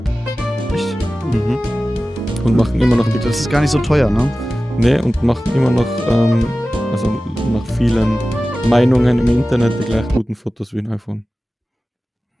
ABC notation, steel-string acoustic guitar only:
X:1
M:4/4
L:1/8
Q:"Swing" 1/4=189
K:Bb
V:1 name="Steel-string acoustic guitar"
[B,,G,DF] z [B,,G,DF] z [B,,G,DF] z [B,,G,DF] z | [_D,_A,_C_F] z [D,A,CF] z [_G,,_F,B,_D] z [G,,F,B,D] z | [=B,,^F,^G,^D] z [B,,F,G,D] z [B,,F,G,D] z [B,,F,G,D] z | [F,,E,_A,C] z [F,,E,A,C] z [B,,F,A,D] z [B,,F,A,D] z |
[E,B,DG] z [E,B,DG] z [E,B,DG] z [E,B,DG] z | [C,B,EG] z [C,B,EG] z [F,CEA] z [F,CEA] z | [B,,G,DF] z [B,,G,DF] z [B,,G,DF] z [B,,G,DF] z | [B,,G,DF] z [B,,G,DF] z [B,,_A,DF] z [B,,A,DF] z |]